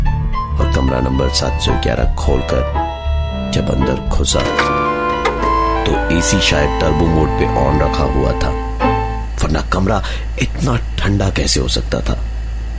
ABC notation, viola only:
X:1
M:4/4
L:1/8
Q:1/4=110
K:Am
V:1 name="Viola"
z2 E2 z2 E2 | z2 E2 z2 E2 | F4 E2 D2 | C2 C4- C z |
C z6 z |]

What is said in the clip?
और कमरा नंबर 711 खोलकर जब अंदर घुसा तो एसी शायद टर्बो मोड पे ऑन रखा हुआ था, वरना कमरा इतना ठंडा कैसे हो सकता था?